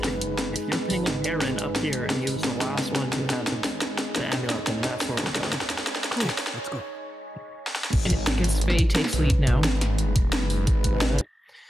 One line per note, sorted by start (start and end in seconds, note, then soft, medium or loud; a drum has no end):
0.00 7.89 G#3 medium
0.00 7.89 D#4 medium
0.00 7.89 G#4 medium
0.00 2.42 B4 medium
0.04 0.54 F#1 medium
0.04 snare medium
0.04 closed hi-hat medium
0.21 closed hi-hat medium
0.38 snare medium
0.38 closed hi-hat medium
0.56 closed hi-hat medium
0.73 snare medium
0.73 closed hi-hat medium
0.90 1.06 G#1 medium
0.90 open hi-hat medium
1.07 1.57 G#1 loud
1.07 snare medium
1.07 closed hi-hat medium
1.24 closed hi-hat medium
1.41 snare medium
1.41 closed hi-hat medium
1.59 1.74 G#1 medium
1.59 closed hi-hat medium
1.76 2.09 G#1 medium
1.76 snare medium
1.76 closed hi-hat medium
1.93 closed hi-hat medium
2.10 snare medium
2.10 closed hi-hat medium
2.27 2.43 G#1 medium
2.27 open hi-hat medium
2.44 2.77 G#1 loud
2.44 7.90 C#5 medium
2.44 snare medium
2.44 closed hi-hat medium
2.61 snare medium
2.61 closed hi-hat medium
2.79 3.29 F#1 medium
2.79 snare medium
2.79 closed hi-hat medium
2.96 snare medium
2.96 closed hi-hat medium
3.13 snare medium
3.13 closed hi-hat medium
3.30 snare medium
3.30 closed hi-hat medium
3.47 snare medium
3.47 closed hi-hat medium
3.64 3.80 G#1 loud
3.64 snare medium
3.64 open hi-hat medium
3.81 4.31 G#1 loud
3.81 snare medium
3.81 closed hi-hat medium
3.98 snare medium
3.98 closed hi-hat medium
4.16 snare medium
4.16 closed hi-hat medium
4.33 4.49 G#1 loud
4.33 snare medium
4.33 closed hi-hat medium
4.50 snare medium
4.50 closed hi-hat medium
4.67 snare medium
4.67 closed hi-hat loud
4.84 5.17 G#1 medium
4.84 snare medium
4.84 closed hi-hat medium
5.01 snare medium
5.01 open hi-hat medium
5.18 5.51 G#1 medium
5.18 snare medium
5.18 closed hi-hat medium
5.27 snare medium
5.36 snare loud
5.36 closed hi-hat medium
5.44 snare medium
5.53 6.03 F#1 medium
5.53 snare loud
5.53 closed hi-hat medium
5.61 snare medium
5.70 snare medium
5.70 closed hi-hat medium
5.78 snare medium
5.87 snare loud
5.87 closed hi-hat medium
5.96 snare medium
6.04 snare loud
6.04 closed hi-hat loud
6.13 snare medium
6.21 snare loud
6.21 closed hi-hat medium
6.30 snare medium
6.38 6.54 G#1 medium
6.38 snare loud
6.38 open hi-hat medium
6.47 snare medium
7.67 snare medium
7.76 snare medium
7.84 snare medium
7.93 8.77 G#1 loud
7.93 11.21 G#3 medium
7.93 11.21 D#4 medium
7.93 11.21 G#4 medium
7.93 11.21 B4 medium
7.93 kick loud
7.93 closed hi-hat medium
7.93 crash loud
8.10 kick medium
8.10 closed hi-hat loud
8.27 snare loud
8.27 closed hi-hat medium
8.44 closed hi-hat medium
8.61 closed hi-hat medium
8.70 snare soft
8.79 kick loud
8.79 closed hi-hat loud
8.96 snare loud
8.96 closed hi-hat medium
9.04 snare medium
9.13 9.29 B1 medium
9.13 open hi-hat medium
9.30 kick loud
9.30 closed hi-hat medium
9.47 10.31 G#1 loud
9.47 kick medium
9.47 closed hi-hat loud
9.64 snare loud
9.64 closed hi-hat medium
9.81 snare soft
9.81 closed hi-hat medium
9.98 closed hi-hat medium
10.16 kick loud
10.16 closed hi-hat loud
10.33 10.66 F#1 loud
10.33 snare loud
10.33 closed hi-hat medium
10.50 open hi-hat medium
10.67 11.21 G#1 loud
10.67 kick loud
10.67 closed hi-hat medium
10.84 kick medium
10.84 closed hi-hat medium
11.01 snare loud
11.01 closed hi-hat medium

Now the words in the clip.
if if you're pinging Heron up here and he was the last one who had the the amulet, then that's where we're going. Cool. Okay, let's go. I I guess Faye takes lead now. All right.